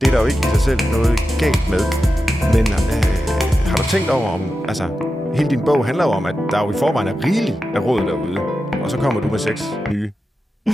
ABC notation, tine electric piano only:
X:1
M:4/4
L:1/16
Q:"Swing 16ths" 1/4=121
K:Ephr
V:1 name="Tine electric piano"
[EFc] z2 [EFc]2 z [EFc] z [EFc]3 [EFd] z2 [EFc] z | [EFc] z2 [EFc]2 z [EFc] z [EFc]2 [EFc] z2 [EFc] z2 | [E,DGB] z2 [E,DGB]2 z [E,DGB] z [E,DGB]3 [E,DGd] z2 [E,DGB] z | [E,DGB] z2 [E,DGB]2 z [E,DGB] z [E,DGB]3 [E,DGd] z2 [E,DGB] z |
[G,FAc] z2 [G,FAc]2 z [G,FAc] z [G,FAc]3 [G,FAd] z2 [G,FAc] z |]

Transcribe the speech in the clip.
det er der jo ikke i sig selv noget galt med. Men øh, har du tænkt over om, altså hele din bog handler jo om, at der jo i forvejen er rigeligt af råd derude, og så kommer du med seks nye.